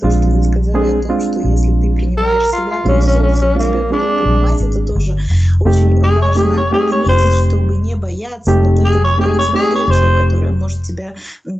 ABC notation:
X:1
M:4/4
L:1/16
Q:1/4=85
K:Bbmix
V:1 name="Tenor saxophone"
z12 B2 F F | _D D D D B,2 =D4 z6 | z2 A _d A d A d c2 z6 | z2 A _d A d A d c2 z6 |]
V:2 name="Reed electric piano"
[A,CDF]2 z2 [A,CDA]2 [A,CDF]6 z4 | [A,CDF]2 z2 [A,CDF]2 [A,CDA]6 z4 | [=A,CEG]2 z2 [A,CEG]2 [A,CEG]6 z4 | [=A,CEG]2 z2 [A,CEG]2 [A,CEG]6 z4 |]
V:3 name="Fingered electric bass" clef=bass
B,,,8 B,,,8 | B,,,8 B,,,2 A,,,2 G,,,2 F,,,2 | F,,,8 F,,,8 | F,,,8 F,,,8 |]